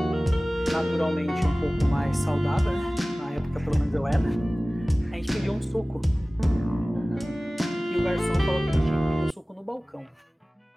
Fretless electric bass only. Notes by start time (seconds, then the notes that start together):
Already playing: D#2
0.27 muted fretless electric bass stroke
0.68 F2
1.43 F1
1.82 G1
2.58 muted fretless electric bass stroke
3.38 F1
3.74 A1
4.14 A#1
4.89 muted fretless electric bass stroke
5.30 C2
6.05 A1
6.44 A#1
7.22 muted fretless electric bass stroke
7.99 A1
8.36 D2
8.75 D#2